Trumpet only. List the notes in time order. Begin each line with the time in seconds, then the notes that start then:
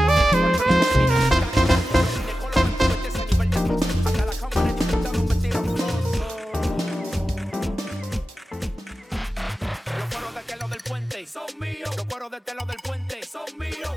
Already playing: G#4
0.09 D5
0.34 C5
0.60 C5
1.10 A#4
1.31 C5
1.56 C5
1.69 C5
1.94 C5
2.56 C5
2.80 C5